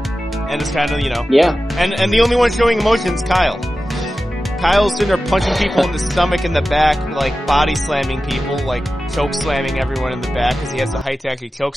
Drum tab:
HH |x-x-x-x-x-x-x-x-|x-x-x-x-x-x-x-x-|x-x-x-x-x-x-x-x-|x-x-x-x-x-x-x-x-|
SD |----o-------o---|----o-------o---|----o-------o---|----o-------o---|
BD |o------oo-------|o-------o-o---o-|o------oo-------|o-------o-o---o-|

HH |x-x-x-x-x-x-x-x-|
SD |----o-------o---|
BD |o------oo-------|